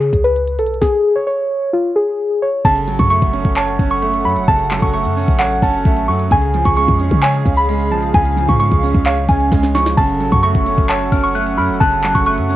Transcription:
Already playing: C#3 G#4
0.02 closed hi-hat
0.13 C#2, kick, closed hi-hat
0.24 B4, closed hi-hat
0.36 closed hi-hat
0.47 closed hi-hat
0.59 B1 A4, closed hi-hat
0.66 closed hi-hat
0.74 closed hi-hat
0.81 G#4, kick, snare
1.16 C#5
1.27 C#5
1.73 F4
1.96 G#4
2.42 C#5
2.65 F#1 C#3 F#3 C#4 A4 F#5 A5, kick, closed hi-hat, crash
2.76 closed hi-hat
2.87 G#1 F#3, closed hi-hat
2.99 F#2 C#6, kick, closed hi-hat
3.10 A3 C#6, closed hi-hat
3.22 F#1, kick, closed hi-hat
3.33 C#4, closed hi-hat
3.45 F#1, kick
3.56 C#5 A5, clap, closed hi-hat
3.68 closed hi-hat
3.79 F#1 C#4, kick, closed hi-hat
3.91 C#6, closed hi-hat
4.02 A3, closed hi-hat
4.14 closed hi-hat
4.25 F#2 F#3 B5
4.36 F#1, closed hi-hat
4.48 F#1 C#3 A5, kick, closed hi-hat
4.59 closed hi-hat
4.71 F#3, clap, closed hi-hat
4.82 F#1 C#6, kick, closed hi-hat
4.93 A3 C#6, closed hi-hat
5.05 F#2, closed hi-hat
5.17 C#4, open hi-hat
5.28 A1, kick
5.39 C#5 F#5, clap, closed hi-hat
5.52 closed hi-hat
5.62 F#1 C#4 A5, kick, closed hi-hat
5.74 closed hi-hat
5.85 A1 A3, kick, closed hi-hat
5.97 closed hi-hat
6.08 F#2 F#3 C#6
6.19 closed hi-hat
6.31 C#2 C#3 G#4 F5 G#5, kick, closed hi-hat
6.42 closed hi-hat
6.54 F3, closed hi-hat
6.65 C#2 C#6, kick, closed hi-hat
6.76 G#3 C#6, closed hi-hat
6.88 F2, kick, closed hi-hat
7.00 C#4, closed hi-hat
7.11 C#3, kick
7.22 C#5 G#5, clap, closed hi-hat
7.35 closed hi-hat
7.46 C#2 C#4, kick, closed hi-hat
7.57 B5, closed hi-hat
7.69 G#3, closed hi-hat
7.80 closed hi-hat
7.91 B1 F3 A5
8.03 closed hi-hat
8.14 C#2 C#3 G#5, kick, closed hi-hat
8.25 closed hi-hat
8.37 F3, closed hi-hat
8.49 G#2 C#6, kick, closed hi-hat
8.60 G#3 C#6, closed hi-hat
8.72 C#2, kick, closed hi-hat
8.83 C#4, open hi-hat
8.95 C#2, kick
9.06 C#5 F5, clap, closed hi-hat
9.18 closed hi-hat
9.29 C#2 C#4 G#5, kick, closed hi-hat
9.40 closed hi-hat
9.52 C#2 G#3, kick, snare, closed hi-hat
9.63 snare, closed hi-hat
9.75 F3 C#6, snare
9.86 snare, closed hi-hat
9.97 F#1 C#3 F#3 A4 F#5 A5, kick, crash
10.09 closed hi-hat
10.20 G#1 F#3, closed hi-hat
10.32 F#2 C#6, kick, closed hi-hat
10.43 A3 C#6, closed hi-hat
10.55 F#1, kick, closed hi-hat
10.66 C#4, closed hi-hat
10.78 F#1, kick
10.89 C#5 A5, clap, closed hi-hat
11.01 closed hi-hat
11.12 F#1 C#4 F6, kick, closed hi-hat
11.23 C#6, closed hi-hat
11.35 A3 F#6, closed hi-hat
11.47 closed hi-hat
11.58 F#2 F#3 B5 F6
11.69 F#1, closed hi-hat
11.80 F#1 C#3 A5 F#6, kick, closed hi-hat
11.92 closed hi-hat
12.04 F#3, clap, closed hi-hat
12.15 F#1 C#6, kick, closed hi-hat
12.26 A3 C#6 F#6, closed hi-hat
12.38 F#2, closed hi-hat
12.49 C#4, open hi-hat

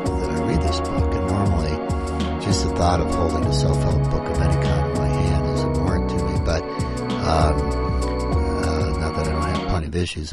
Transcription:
Already playing: D#3 F#3 A#3 C#4 F4 F#4 A#4 F5 C#6
0.04 D#2 C#4 F4 F#4 A#4, kick, shaker
0.24 shaker
0.37 shaker
0.54 D#2
0.65 C#4 F4 F#4 C#5, shaker
0.85 shaker
0.94 D#2 C#4 F4, kick, shaker
0.98 F#4 A#4
1.29 shaker
1.46 D#2, kick, shaker
1.59 shaker
1.89 D#2, kick, shaker
2.07 shaker
2.20 snare, shaker
2.49 D#2 C#4 F4 F#4 A#4, kick, shaker
2.68 shaker
2.82 shaker
2.99 D#2
3.10 C#4 F4 F#4 C#5, shaker
3.29 shaker
3.39 C#2 C#3 E3 G#3 B3 D#4 D#5, kick, shaker
3.43 E4 G#4
3.73 shaker
3.90 C#2, kick, shaker
4.04 shaker
4.34 C#2, shaker
4.52 shaker
4.65 snare, shaker
4.94 C#2 B3 D#4 E4 G#4, kick, shaker
5.13 shaker
5.26 shaker
5.44 C#2
5.55 B3 D#4 E4 A#4, shaker
5.75 shaker
5.84 B1 D3 A3 B3 C#4 D4, kick, shaker
5.88 F#4 A4
6.18 shaker
6.35 B1, kick, shaker
6.49 shaker
6.79 B1, kick, shaker
6.97 shaker
7.10 snare, shaker
7.39 B1 C#4 D4 F#4 A4, kick, shaker
7.58 shaker
7.71 shaker
7.89 B1, kick
8.00 C#4 D4 F#4 B4, shaker
8.20 shaker
8.29 D#2 D#3 F#3 A#3 C#4 F4 F5, kick, shaker
8.33 F#4 A#4
8.63 shaker
8.80 D#2, kick, shaker
8.94 shaker
9.24 D#2, shaker
9.42 shaker
9.55 snare, shaker

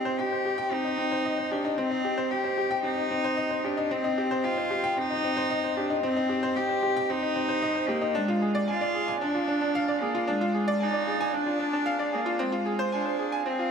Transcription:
Already playing: C4 D#4 G4
0.05 C5
0.19 G4 G5
0.32 C5
0.45 G4
0.58 G5
0.72 C4 D#4
0.85 D#4
0.98 C4
1.12 C5
1.25 D#5
1.38 C5
1.51 D4 G4
1.65 D#4
1.78 C4
1.91 D#4
2.05 G4
2.17 C5
2.31 G4 G5
2.44 C5
2.58 G4
2.71 G5
2.84 C4 D#4
2.98 D#4
3.11 C4
3.24 C5
3.37 D#5
3.51 C5
3.64 D4 G4
3.77 D#4
3.91 C4
4.04 D#4
4.18 G4
4.31 C5
4.43 F4 G5
4.58 C5
4.71 G4
4.84 G5
4.97 C4 D#4
5.10 D#4
5.24 C4
5.37 C5
5.50 D#5
5.64 C5
5.77 D4 G4
5.90 D#4
6.03 C4
6.17 D#4
6.29 G4
6.43 C5
6.56 G4 G5
6.69 C5
6.83 G4
6.97 G5
7.09 C4 D#4
7.23 D#4
7.36 C4
7.49 C5
7.62 D#5
7.75 C5
7.88 A#3 G4
8.02 D#4
8.15 G#3 D4
8.28 F4
8.42 G#4
8.55 D5
8.68 F4 G#5
8.81 D5
8.94 G#4
9.08 G#5
9.21 D4
9.35 F4
9.48 D4
9.61 D4
9.75 F5
9.88 D5
10.01 A#3 G#4
10.15 F4
10.27 G#3 D4
10.41 F4
10.54 G#4
10.68 D5
10.80 D#4 G#5
10.94 D5
11.07 G#4
11.21 G#5
11.34 D4
11.47 F4
11.60 D4
11.73 D4
11.86 F5
11.99 D5
12.12 A#3 G#4
12.26 F4
12.39 G#3 C4
12.52 F4
12.66 G#4
12.79 C5
12.92 D4 G#5
13.05 C5
13.19 G#4
13.32 G#5
13.46 C4
13.59 F4

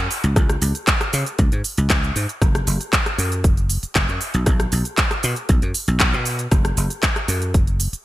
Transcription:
0.11 open hi-hat, shaker
0.24 C#2, closed hi-hat, shaker
0.36 C#2, kick, cross-stick, closed hi-hat, shaker
0.49 cross-stick, closed hi-hat, shaker
0.62 C#2, open hi-hat, shaker
0.75 closed hi-hat, shaker
0.87 kick, clap, closed hi-hat, shaker
1.01 cross-stick, closed hi-hat, shaker
1.13 C#3, open hi-hat, shaker
1.26 closed hi-hat, shaker
1.39 C#2, kick, closed hi-hat, shaker
1.52 G#2, closed hi-hat, shaker
1.64 open hi-hat, shaker
1.78 C#2, closed hi-hat, shaker
1.90 kick, clap, closed hi-hat, shaker
2.04 shaker
2.16 G#2, open hi-hat, shaker
2.29 closed hi-hat, shaker
2.41 F#1, kick, cross-stick, closed hi-hat, shaker
2.55 cross-stick, closed hi-hat, shaker
2.67 F#1, open hi-hat, shaker
2.81 closed hi-hat, shaker
2.93 kick, clap, closed hi-hat, shaker
3.06 cross-stick, closed hi-hat, shaker
3.18 F#2, open hi-hat, shaker
3.32 closed hi-hat, shaker
3.44 F#1, kick, closed hi-hat, shaker
3.57 closed hi-hat, shaker
3.70 open hi-hat, shaker
3.83 muted slap bass stroke, closed hi-hat, shaker
3.95 F#1, kick, clap, closed hi-hat, shaker
4.09 F#2, shaker
4.21 open hi-hat, shaker
4.34 B1, closed hi-hat, shaker
4.46 B1, kick, cross-stick, closed hi-hat, shaker
4.60 cross-stick, closed hi-hat, shaker
4.72 B1, open hi-hat, shaker
4.85 closed hi-hat, shaker
4.98 kick, clap, closed hi-hat, shaker
5.11 cross-stick, closed hi-hat, shaker
5.23 B2, open hi-hat, shaker
5.36 closed hi-hat, shaker
5.49 B1, kick, closed hi-hat, shaker
5.62 F#2, closed hi-hat, shaker
5.74 open hi-hat, shaker
5.88 B1, closed hi-hat, shaker
6.00 kick, clap, closed hi-hat, shaker
6.14 B2, shaker
6.25 open hi-hat, shaker
6.39 closed hi-hat, shaker
6.51 F#1, kick, cross-stick, closed hi-hat, shaker
6.65 cross-stick, closed hi-hat, shaker
6.77 F#1, open hi-hat, shaker
6.90 closed hi-hat, shaker
7.03 kick, clap, closed hi-hat, shaker
7.16 cross-stick, closed hi-hat, shaker
7.28 F#2, open hi-hat, shaker
7.42 closed hi-hat, shaker
7.54 F#1, kick, closed hi-hat, shaker
7.67 closed hi-hat, shaker
7.80 open hi-hat, shaker
7.93 muted slap bass stroke, closed hi-hat, shaker

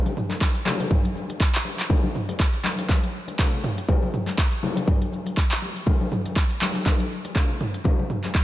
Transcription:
0.06 closed hi-hat, muted conga, high conga
0.17 mid tom, shaker
0.29 clap, closed hi-hat, high conga, shaker
0.41 kick, clap, muted conga, shaker
0.55 closed hi-hat
0.65 clap, high conga, low conga, shaker
0.80 closed hi-hat, muted conga, shaker
0.91 kick, mid tom, high conga, shaker
1.05 closed hi-hat
1.15 high conga, shaker
1.29 closed hi-hat, muted conga, shaker
1.40 kick, clap, shaker
1.55 clap, closed hi-hat
1.65 muted conga, shaker
1.80 clap, closed hi-hat, shaker
1.90 kick, high conga, low conga, shaker
2.04 muted conga, high conga
2.15 mid tom, shaker
2.28 closed hi-hat, high conga, shaker
2.39 kick, clap, muted conga, shaker
2.54 closed hi-hat
2.64 clap, high conga, shaker
2.78 closed hi-hat, muted conga, shaker
2.89 kick, clap, high conga, shaker
3.04 closed hi-hat
3.15 shaker
3.28 closed hi-hat, muted conga, shaker
3.39 kick, clap, low conga, shaker
3.63 mid tom, muted conga, shaker
3.78 closed hi-hat, shaker
3.89 kick, high conga, low conga, shaker
4.02 muted conga, high conga
4.14 mid tom, shaker
4.26 clap, closed hi-hat, high conga, shaker
4.38 kick, clap, muted conga, shaker
4.52 closed hi-hat
4.63 high conga, low conga, shaker
4.76 closed hi-hat, muted conga, shaker
4.87 kick, mid tom, high conga, shaker
5.02 closed hi-hat
5.12 high conga, shaker
5.26 closed hi-hat, muted conga, shaker
5.37 kick, clap, shaker
5.51 clap, closed hi-hat
5.62 muted conga, shaker
5.76 closed hi-hat, shaker
5.86 kick, high conga, low conga, shaker
6.01 muted conga, high conga
6.12 mid tom, shaker
6.26 closed hi-hat, high conga, shaker
6.36 kick, clap, muted conga, shaker
6.50 closed hi-hat
6.62 clap, high conga, shaker
6.75 closed hi-hat, muted conga, shaker
6.86 kick, clap, high conga, shaker
7.00 closed hi-hat
7.12 shaker
7.25 closed hi-hat, muted conga, shaker
7.36 kick, clap, low conga, shaker
7.61 mid tom, muted conga, shaker
7.74 closed hi-hat, shaker
7.84 kick, high conga, low conga, shaker
7.99 muted conga, high conga
8.10 mid tom, shaker
8.24 clap, closed hi-hat, high conga, shaker
8.35 kick, clap, muted conga, shaker

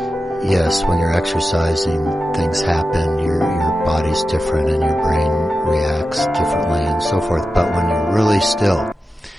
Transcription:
Already playing: B2 B3 G4 B4 G5
0.12 B4
0.30 G4
0.48 B2
0.66 G2 G5
0.83 A5
0.89 B3
1.00 B4
1.12 D4
1.17 G4
1.34 A5
1.52 B4
1.68 G4
1.86 D3
2.06 D3 G5
2.21 A5
2.27 B3
2.40 B4
2.52 D4
2.58 G4
2.75 A5
2.89 B4
3.07 G4
3.25 D3
3.41 F2 G5
3.60 A5
3.67 A3
3.80 C5
3.98 G4
4.12 A5
4.30 C5
4.46 G4
4.64 C3
4.82 C3 G5
4.98 A5
5.03 A3
5.15 C5
5.32 G4
5.50 A5
5.66 C5
5.84 G4
6.01 C3
6.17 D2 F5
6.34 A5
6.40 A3
6.52 D5
6.69 F4
6.86 A5
7.05 D5
7.20 F4
7.38 A2
7.55 A2 F5
7.72 A5
7.77 A3
7.90 D5
8.06 F4
8.25 A5
8.41 D5
8.60 F4
8.77 A2

